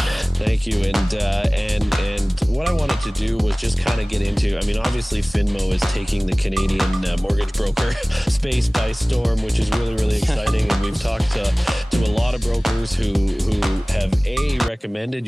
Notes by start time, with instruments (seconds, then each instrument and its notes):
0.10 closed hi-hat, shaker
0.22 analog synth bass F1, open hi-hat, tambourine, shaker
0.35 snare, closed hi-hat, shaker
0.47 kick, closed hi-hat, tambourine, shaker
0.59 closed hi-hat, shaker
0.71 analog synth bass F1, snare, open hi-hat, tambourine, shaker
0.84 closed hi-hat, shaker
0.95 kick, snare, clap, closed hi-hat, tambourine, shaker
1.08 closed hi-hat, shaker
1.20 analog synth bass F1, open hi-hat, tambourine, shaker
1.32 closed hi-hat, shaker
1.44 kick, closed hi-hat, tambourine, shaker
1.57 snare, open hi-hat, shaker
1.69 analog synth bass F1, open hi-hat, tambourine, shaker
1.81 kick, snare, closed hi-hat, shaker
1.93 kick, snare, clap, closed hi-hat, tambourine, shaker
2.06 closed hi-hat, shaker
2.17 analog synth bass F1, open hi-hat, tambourine, shaker
2.30 closed hi-hat, shaker
2.42 kick, closed hi-hat, tambourine, shaker
2.54 closed hi-hat, shaker
2.66 analog synth bass F1, open hi-hat, tambourine, high woodblock, shaker
2.79 snare, closed hi-hat, shaker
2.90 kick, snare, clap, closed hi-hat, tambourine, high woodblock, shaker
3.03 closed hi-hat, open hi-hat, high woodblock, shaker
3.15 analog synth bass F1, open hi-hat, tambourine, shaker
3.27 closed hi-hat, shaker
3.39 kick, closed hi-hat, tambourine, shaker
3.52 clap, closed hi-hat, shaker
3.63 analog synth bass F1, open hi-hat, tambourine, shaker
3.76 closed hi-hat, shaker
3.88 kick, snare, clap, closed hi-hat, tambourine, shaker
4.01 closed hi-hat, shaker
4.13 analog synth bass F1, open hi-hat, tambourine, shaker
4.25 snare, closed hi-hat, shaker
4.37 kick, closed hi-hat, tambourine, shaker
4.49 closed hi-hat, shaker
4.61 analog synth bass D#1, snare, open hi-hat, tambourine, shaker
4.74 closed hi-hat, shaker
4.85 kick, snare, clap, closed hi-hat, tambourine, shaker
4.98 closed hi-hat, shaker
5.10 analog synth bass D#1, open hi-hat, tambourine, shaker
5.23 closed hi-hat, shaker
5.35 kick, closed hi-hat, tambourine, shaker
5.47 snare, open hi-hat, shaker
5.59 analog synth bass D#1, open hi-hat, tambourine, shaker
5.71 kick, snare, closed hi-hat, shaker
5.83 kick, snare, clap, closed hi-hat, tambourine, shaker
5.96 closed hi-hat, shaker
6.08 analog synth bass D#1, open hi-hat, tambourine, shaker
6.20 closed hi-hat, shaker
6.32 kick, closed hi-hat, tambourine, shaker
6.45 closed hi-hat, shaker
6.57 analog synth bass D#1, open hi-hat, tambourine, high woodblock, shaker
6.68 snare, closed hi-hat, shaker
6.81 kick, snare, clap, closed hi-hat, tambourine, high woodblock, shaker
6.93 closed hi-hat, open hi-hat, high woodblock, shaker
7.05 analog synth bass D#1, open hi-hat, tambourine, shaker
7.18 closed hi-hat, shaker
7.30 kick, closed hi-hat, tambourine, shaker
7.42 clap, closed hi-hat, shaker
7.54 analog synth bass D#1, open hi-hat, tambourine, shaker
7.66 closed hi-hat, shaker
7.78 kick, snare, clap, closed hi-hat, tambourine, shaker
7.91 closed hi-hat, shaker
8.03 analog synth bass D#1, open hi-hat, tambourine, shaker
8.15 snare, closed hi-hat, shaker
8.27 kick, closed hi-hat, tambourine, shaker
8.40 closed hi-hat, shaker
8.51 analog synth bass A#1, snare, open hi-hat, tambourine, shaker
8.64 closed hi-hat, shaker
8.76 kick, snare, clap, closed hi-hat, tambourine, shaker
8.88 closed hi-hat, shaker
9.00 analog synth bass A#1, open hi-hat, tambourine, shaker
9.13 closed hi-hat, shaker
9.25 kick, closed hi-hat, tambourine, shaker
9.37 snare, open hi-hat, shaker
9.49 analog synth bass A#1, open hi-hat, tambourine, shaker
9.61 kick, snare, closed hi-hat, shaker
9.73 kick, snare, clap, closed hi-hat, tambourine, shaker
9.86 closed hi-hat, shaker
9.98 analog synth bass A#1, open hi-hat, tambourine, shaker
10.10 closed hi-hat, shaker
10.22 kick, closed hi-hat, tambourine, shaker
10.35 closed hi-hat, shaker
10.46 analog synth bass A#1, open hi-hat, tambourine, high woodblock, shaker
10.59 snare, closed hi-hat, shaker
10.71 kick, snare, clap, closed hi-hat, tambourine, high woodblock, shaker
10.84 closed hi-hat, open hi-hat, high woodblock, shaker
10.96 analog synth bass A#1, kick, open hi-hat, tambourine, shaker
11.08 closed hi-hat, shaker
11.20 kick, snare, closed hi-hat, tambourine, shaker
11.32 snare, clap, closed hi-hat, tambourine, shaker
11.44 analog synth bass A#1, snare, open hi-hat, tambourine, shaker
11.57 snare, closed hi-hat, tambourine, shaker
11.68 kick, snare, clap, closed hi-hat, shaker
11.81 closed hi-hat, shaker
11.93 analog synth bass A#1, snare, open hi-hat, tambourine, shaker
12.05 snare, closed hi-hat, shaker
12.17 kick, closed hi-hat, crash, tambourine, shaker
12.30 closed hi-hat, shaker
12.42 analog synth bass F1, snare, open hi-hat, tambourine, shaker
12.54 closed hi-hat, shaker
12.66 kick, snare, clap, closed hi-hat, tambourine, shaker
12.79 closed hi-hat, shaker
12.91 analog synth bass F1, open hi-hat, tambourine, shaker
13.03 closed hi-hat, shaker
13.15 kick, closed hi-hat, tambourine, shaker
13.27 snare, open hi-hat, shaker
13.39 analog synth bass F1, open hi-hat, tambourine, shaker
13.52 kick, snare, closed hi-hat, shaker
13.63 kick, snare, clap, closed hi-hat, tambourine, shaker
13.76 closed hi-hat, shaker
13.88 analog synth bass F1, open hi-hat, tambourine, shaker
14.01 closed hi-hat, shaker
14.13 kick, closed hi-hat, tambourine, shaker
14.25 closed hi-hat, shaker
14.37 analog synth bass F1, open hi-hat, tambourine, high woodblock, shaker
14.49 snare, closed hi-hat, shaker
14.61 kick, snare, clap, closed hi-hat, tambourine, high woodblock, shaker